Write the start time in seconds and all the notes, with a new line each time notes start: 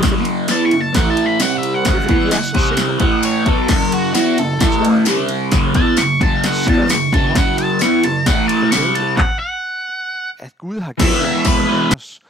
0.02 F#2 C#3 F#3, kick, snare, ride
0.25 ride
0.48 E3 B3 E4 A5, snare, ride, tambourine
0.65 C#6
0.71 F#2 C#3, ride
0.81 A5
0.93 A2 E3 A3 F#5, kick, snare, ride
1.10 A5
1.17 ride
1.26 B5
1.39 C3 G3 C4 F#5, snare, ride, tambourine
1.58 E5
1.63 ride
1.74 F#5
1.84 F#2 C#3 F#3, kick, snare, ride
1.89 F#5
2.08 E3 B3 E4, kick, ride
2.31 F#2 C#3, snare, ride, tambourine
2.54 C3 G3 C4, kick, ride
2.77 snare, ride
2.99 A2 E3 A3 F#5, kick, ride
3.23 C#5, ride, tambourine
3.45 B2 F#3 B3 A4, kick, ride
3.67 F#2 C#3 F#3, kick, snare, crash
3.92 F#4, ride
4.14 E3 B3 E4 F#4, snare, ride, tambourine
4.38 F#2 C#3 A4, ride
4.59 A2 E3 A3, kick, snare, ride
4.85 ride
5.05 C3 G3 C4, snare, ride, tambourine
5.29 ride
5.51 F#2 C#3 F#3, kick, snare, ride
5.74 E3 B3 E4 A5, kick, ride
5.97 F#2 C#3 C#6, snare, ride, tambourine
6.20 F#2 C#3 F#3 A5, kick, ride
6.44 F#5, snare, ride
6.66 E2 B2 E3 A5, kick, ride
6.89 F#2 C#3 C#6, snare, ride, tambourine
7.12 F#2 C#3 F#3 A5, kick, ride
7.35 F#2 C#3 F#3 F#5, kick, snare, ride
7.58 A5, ride
7.79 E3 B3 E4 C#6, snare, ride, tambourine
8.03 F#2 C#3 A5, ride
8.26 A2 E3 A3 F#5, kick, snare, ride
8.48 A5, ride
8.71 C3 G3 C4 C#6, snare, ride, tambourine
8.95 A5, ride
9.17 F#5, kick, clap
9.39 F#5
10.98 E3 G#3 B3 E5, kick, snare, crash
11.03 E4
11.25 E5
11.45 B4, kick, snare, tambourine, crash
11.66 G#3 B3 E4
11.71 E3